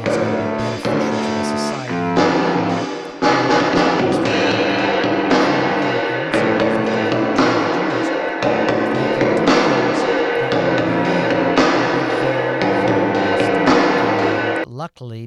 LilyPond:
<<
  \new Staff \with { instrumentName = "Fingered electric bass" } { \clef bass \time 4/4 \key d \dorian \tempo 4 = 115 d,4. d,2 f,8~ | f,4. r4. f,8 r8 | g,8 g,4 g,2 r8 | a,8 a,4 a,8 r2 |
d,8 d,4 d,2 r8 | f,8 f,4 f,8 r2 | g,8 g,4 g,2 r8 | }
  \new DrumStaff \with { instrumentName = "Drums" } \drummode { \time 4/4 <hho bd>4 hho8 bd8 hho4 hho4 | <hho sn>4 hho4 sn8 sn16 bd16 <bd sn>8 tomfh16 bd16 | <cymc bd>8 bd8 cymc8 bd8 <cymc sn>4 cymc4 | <cymc bd>8 bd8 cymc8 bd8 <cymc sn>4 cymc4 |
<cymc bd>8 bd8 cymc8 bd8 <cymc sn>16 sn8. cymc4 | <cymc bd>8 bd8 cymc8 bd8 <cymc sn>16 sn8. cymc4 | <cymc bd>8 bd8 cymc8 bd8 <cymc sn>4 cymc4 | }
>>